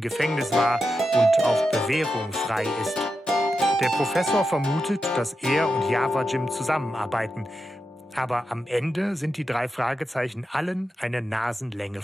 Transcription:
0.11 0.41 A#4 medium
0.21 0.40 G2 medium
0.21 0.41 D3 medium
0.21 0.41 F3 medium
0.21 0.41 A#3 medium
0.21 0.41 D4 medium
0.21 0.41 G4 medium
0.41 0.46 D5 medium
0.52 0.62 G2 medium
0.52 0.63 D3 medium
0.52 0.63 F3 medium
0.52 0.63 A#3 medium
0.52 0.63 D4 medium
0.52 0.63 G4 medium
0.52 0.81 F5 medium
0.81 1.02 E3 medium
0.81 1.02 B3 medium
0.81 1.02 D4 medium
0.81 1.02 G#4 medium
0.81 0.99 F#5 medium
0.99 1.39 E5 medium
1.12 1.23 E3 medium
1.12 1.23 B3 medium
1.12 1.23 D4 medium
1.12 1.23 G#4 medium
1.39 1.69 D#5 medium
1.44 1.63 A2 medium
1.44 1.63 D#3 medium
1.44 1.63 G3 medium
1.44 1.63 C4 medium
1.44 1.63 G4 medium
1.44 1.63 A4 medium
1.73 1.83 A2 medium
1.73 1.84 D#3 medium
1.73 1.84 G3 medium
1.73 1.84 C4 medium
1.73 1.84 G4 medium
1.73 1.84 A4 medium
1.73 1.78 D5 medium
1.93 2.20 C5 medium
2.04 2.23 D3 medium
2.04 2.23 A3 medium
2.04 2.23 C4 medium
2.04 2.23 F#4 medium
2.04 2.24 A4 medium
2.33 2.44 D3 medium
2.33 2.44 A3 medium
2.33 2.44 C4 medium
2.33 2.45 F#4 medium
2.33 2.45 A4 medium
2.57 2.83 A#4 medium
2.64 2.84 G2 medium
2.64 2.84 D3 medium
2.64 2.84 F3 medium
2.64 2.84 A#3 medium
2.64 2.84 D4 medium
2.64 2.85 G4 medium
2.86 3.13 D5 medium
2.96 3.06 G2 medium
2.96 3.06 D3 medium
2.96 3.06 F3 medium
2.96 3.07 A#3 medium
2.96 3.07 D4 medium
2.96 3.07 G4 medium
3.27 3.47 G2 medium
3.27 3.47 D3 medium
3.27 3.47 F3 medium
3.27 3.47 A#3 medium
3.27 3.47 D4 medium
3.27 3.47 G4 medium
3.27 3.57 F5 medium
3.58 3.70 G2 medium
3.58 3.70 D3 medium
3.58 3.70 F3 medium
3.58 3.70 A#3 medium
3.58 3.71 D4 medium
3.58 3.71 G4 medium
3.58 3.78 G5 medium
3.83 4.12 A5 loud
3.92 4.14 G2 medium
3.92 4.14 D3 medium
3.92 4.14 F3 medium
3.92 4.14 A#3 medium
3.92 4.14 D4 medium
3.92 4.14 G4 medium
4.15 5.24 G5 medium
4.26 4.39 G2 medium
4.26 4.39 D3 medium
4.26 4.39 F3 medium
4.26 4.39 A#3 medium
4.26 4.39 D4 medium
4.26 4.39 G4 medium
4.64 4.88 G2 medium
4.64 4.88 D3 medium
4.64 4.88 F3 medium
4.64 4.88 A#3 medium
4.64 4.89 D4 medium
4.64 4.89 G4 medium
5.02 5.16 G2 medium
5.02 5.17 D3 medium
5.02 5.17 F3 medium
5.02 5.17 A#3 medium
5.02 5.17 D4 medium
5.02 5.17 G4 medium
5.43 9.52 G2 medium
5.43 9.53 D3 medium
5.43 9.53 F3 medium
5.43 9.54 A#3 medium
5.43 9.55 D4 medium
5.43 9.55 G4 medium
5.43 9.49 A#5 medium

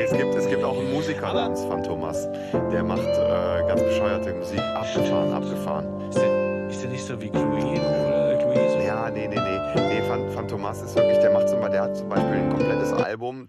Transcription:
0.00 0.13 A3 medium
0.00 0.10 D4 soft
0.00 0.14 E4 soft
0.00 0.13 C5 medium
0.00 0.12 D5 medium
0.10 2.50 G1 soft
0.10 2.50 G2 soft
0.10 0.97 B3 medium
0.10 0.97 D4 medium
0.10 0.97 G4 medium
0.10 0.97 D5 medium
0.14 2.11 B4 medium
1.32 2.19 B3 medium
1.32 2.19 D4 medium
1.32 2.19 G4 medium
1.32 2.13 D5 medium
1.73 2.11 G5 medium
2.14 2.52 D5 medium
2.53 4.91 F1 medium
2.53 4.91 F2 medium
2.53 3.40 A3 medium
2.53 3.40 E4 medium
2.53 3.40 F4 medium
2.53 3.40 C5 medium
2.96 3.77 D5 medium
3.74 4.60 A3 medium
3.74 4.60 E4 soft
3.74 4.61 F4 soft
3.74 4.61 C5 medium
3.74 4.57 C5 medium
4.58 4.98 E5 medium
4.95 7.31 G1 medium
4.95 7.31 G2 soft
4.95 5.81 G3 medium
4.95 5.81 D4 medium
4.95 5.81 F4 medium
4.95 5.81 C5 medium
4.95 5.73 D5 medium
6.15 7.00 G3 medium
6.15 7.00 D4 soft
6.15 7.01 F4 medium
6.15 7.02 C5 medium
6.15 7.01 C5 medium
7.34 9.70 D2 medium
7.34 9.70 D3 medium
7.34 8.20 A3 medium
7.34 8.20 D4 medium
7.34 8.20 F#4 medium
7.34 8.20 C5 medium
7.76 8.51 D5 medium
8.55 9.40 A3 medium
8.55 9.40 D4 medium
8.55 9.40 F#4 medium
8.55 9.36 C5 medium
8.55 9.40 C5 medium
9.36 9.77 E5 medium
9.75 12.12 G1 medium
9.75 12.12 G2 soft
9.75 10.60 G3 medium
9.75 10.60 D4 medium
9.75 10.61 F4 medium
9.75 10.61 B4 medium
9.75 10.52 F5 medium
10.96 11.81 G3 medium
10.96 11.81 D4 medium
10.96 11.81 F4 medium
10.96 11.81 A4 medium
10.96 11.83 D5 medium
12.16 13.05 D2 medium
12.16 13.05 D3 medium
12.16 13.01 A3 medium
12.16 12.56 C4 medium
12.16 13.02 C4 medium
12.16 13.02 D4 medium
12.16 13.02 F4 medium
12.16 13.05 A4 medium
12.56 13.05 C4 medium
12.56 12.95 B4 medium
12.97 13.05 F4 medium
12.97 13.05 C5 medium

